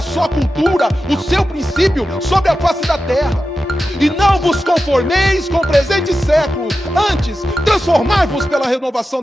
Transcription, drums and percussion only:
0.42 kick
0.66 high woodblock
0.79 high woodblock
0.90 kick
1.39 kick
1.76 high woodblock
1.87 kick
2.35 kick
2.84 kick, clap
3.32 kick
3.70 high woodblock
3.80 kick, clap
4.29 kick
4.53 high woodblock
4.66 high woodblock
4.77 kick, clap
5.26 kick, clap
5.63 high woodblock
5.74 kick, clap
6.23 kick
6.71 kick, clap
7.19 kick
7.57 high woodblock
7.68 kick, clap
8.16 kick
8.40 high woodblock
8.54 high woodblock

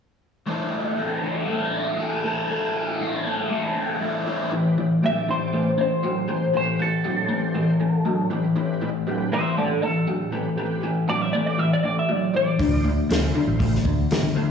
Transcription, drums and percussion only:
12.60 kick, open hi-hat
13.10 snare, open hi-hat
13.60 kick, open hi-hat
13.75 snare
13.85 kick
14.11 snare, open hi-hat

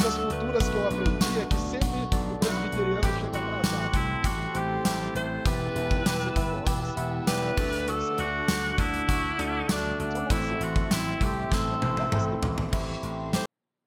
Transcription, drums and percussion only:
0.00 snare, closed hi-hat, tambourine
0.30 closed hi-hat
0.60 kick, closed hi-hat
0.91 closed hi-hat
1.06 kick
1.21 snare, closed hi-hat, tambourine
1.51 kick, closed hi-hat
1.81 kick, closed hi-hat
2.12 kick, closed hi-hat
2.42 snare, closed hi-hat, tambourine
2.72 closed hi-hat
3.03 kick, closed hi-hat
3.33 closed hi-hat
3.64 snare, closed hi-hat, tambourine
3.94 kick, closed hi-hat
4.24 kick, closed hi-hat
4.55 closed hi-hat
4.85 snare, closed hi-hat, tambourine
5.16 closed hi-hat
5.46 kick, closed hi-hat
5.76 closed hi-hat
5.91 kick
6.06 snare, closed hi-hat, tambourine
6.36 kick, closed hi-hat
6.67 kick, closed hi-hat
6.97 closed hi-hat
7.27 snare, closed hi-hat, tambourine
7.57 kick, crash
7.73 closed hi-hat
7.88 closed hi-hat
8.18 closed hi-hat
8.48 snare, closed hi-hat, tambourine
8.78 kick, closed hi-hat
8.94 closed hi-hat
9.09 kick, closed hi-hat
9.39 closed hi-hat
9.69 snare, closed hi-hat, tambourine
10.00 closed hi-hat
10.15 closed hi-hat
10.30 kick, closed hi-hat
10.61 closed hi-hat
10.76 kick
10.91 snare, closed hi-hat, tambourine
11.21 kick, closed hi-hat
11.52 kick, snare
11.82 high tom
11.97 high tom
12.12 mid tom
12.43 floor tom
12.58 floor tom
12.73 kick, crash
13.03 closed hi-hat
13.33 snare, closed hi-hat

